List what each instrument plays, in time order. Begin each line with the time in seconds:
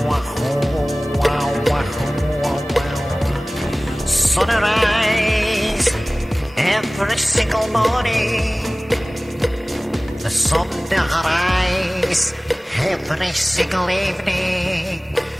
Already playing: analog synth bass A#2, tine electric piano A3 C4 D4 F4, string section C4 D5
0.11 kick, closed hi-hat, shaker
0.25 analog synth bass A#1, closed hi-hat, shaker
0.36 analog synth bass A#2, tine electric piano A3 C4 D4 A4, cross-stick, open hi-hat, shaker
0.51 closed hi-hat, shaker
0.62 tine electric piano A3 C4 D4 F4, kick, snare, closed hi-hat, shaker
0.77 analog synth bass A#1, closed hi-hat, shaker
0.88 open hi-hat, shaker
1.03 closed hi-hat, shaker
1.13 tine electric piano A3 C4 D4 F4, kick, closed hi-hat, shaker
1.28 closed hi-hat, shaker
1.40 open hi-hat, shaker
1.54 analog synth bass A#2, closed hi-hat, shaker
1.66 kick, snare, closed hi-hat, shaker
1.80 analog synth bass G2, cross-stick, closed hi-hat, shaker
1.92 analog synth bass A#2, open hi-hat, shaker
2.06 closed hi-hat, shaker
2.18 kick, closed hi-hat, shaker
2.32 closed hi-hat, shaker
2.43 tine electric piano A3 C4 D4 F4, open hi-hat, shaker
2.58 closed hi-hat, shaker
2.69 kick, snare, closed hi-hat, shaker
2.84 closed hi-hat, shaker
2.95 analog synth bass F2, open hi-hat, shaker
3.10 analog synth bass F2, closed hi-hat, shaker
3.20 analog synth bass D#2, tine electric piano F#3 A#3 D#4 F4, kick, closed hi-hat, shaker
3.35 cross-stick, closed hi-hat, shaker
3.47 open hi-hat, shaker
3.61 analog synth bass D#1, closed hi-hat, shaker
3.73 kick, snare, closed hi-hat, shaker
3.87 analog synth bass C3, cross-stick, closed hi-hat, shaker
3.99 analog synth bass D#1, open hi-hat, shaker
4.13 closed hi-hat, shaker
4.25 kick, closed hi-hat, shaker
4.39 analog synth bass D#2, closed hi-hat, shaker
4.50 analog synth bass D#1, tine electric piano F#3 A#3 D#4 A#4, cross-stick, open hi-hat, shaker
4.65 closed hi-hat, shaker
4.76 tine electric piano F#3 A#3 D#4 F4, kick, snare, closed hi-hat, shaker
4.91 analog synth bass D#2, closed hi-hat, shaker
5.02 open hi-hat, shaker
5.16 closed hi-hat, shaker
5.26 tine electric piano A3 C4 D4 F4, kick, closed hi-hat, shaker
5.42 cross-stick, closed hi-hat, shaker
5.54 open hi-hat, shaker
5.68 analog synth bass D1, closed hi-hat, shaker
5.80 kick, snare, closed hi-hat, shaker
5.94 analog synth bass A2, cross-stick, closed hi-hat, shaker
6.06 analog synth bass D1, open hi-hat, shaker
6.20 closed hi-hat, shaker
6.31 kick, closed hi-hat, shaker
6.46 closed hi-hat, shaker
6.56 tine electric piano A3 C4 D#4 G4, open hi-hat, shaker
6.72 closed hi-hat, shaker
6.83 snare, closed hi-hat, shaker
6.98 closed hi-hat, shaker
7.09 open hi-hat, shaker
7.24 closed hi-hat, shaker
7.34 analog synth bass A#1, tine electric piano A3 C4 D4 F4, kick, closed hi-hat, shaker
7.50 cross-stick, closed hi-hat
7.61 open hi-hat, shaker
7.75 analog synth bass A#2, closed hi-hat, shaker
7.87 kick, snare, closed hi-hat, shaker
8.01 analog synth bass G2, cross-stick, closed hi-hat
8.13 analog synth bass A#2, open hi-hat, shaker
8.27 closed hi-hat, shaker
8.39 kick, closed hi-hat, shaker
8.53 analog synth bass A#1, closed hi-hat
8.64 analog synth bass A#2, tine electric piano A3 C4 D4 A4, cross-stick, open hi-hat, shaker
8.79 closed hi-hat, shaker
8.90 tine electric piano A3 C4 D4 F4, kick, snare, closed hi-hat, shaker
9.04 analog synth bass A#1, closed hi-hat
9.16 open hi-hat, shaker
9.30 closed hi-hat, shaker
9.41 tine electric piano A3 C4 D4 F4, kick, closed hi-hat, shaker
9.56 closed hi-hat
9.68 open hi-hat, shaker
9.82 closed hi-hat, shaker
9.94 kick, snare, closed hi-hat, shaker
10.08 cross-stick, closed hi-hat
10.20 open hi-hat, shaker
10.34 closed hi-hat, shaker
10.45 kick, closed hi-hat, shaker
10.60 closed hi-hat
10.70 tine electric piano A3 C4 D4 F4, open hi-hat, shaker
10.86 closed hi-hat, shaker
10.97 kick, snare, closed hi-hat, shaker
11.12 closed hi-hat
11.23 open hi-hat, shaker
11.37 closed hi-hat, shaker
11.47 analog synth bass A#1, tine electric piano A3 C4 D4 F4, kick, crash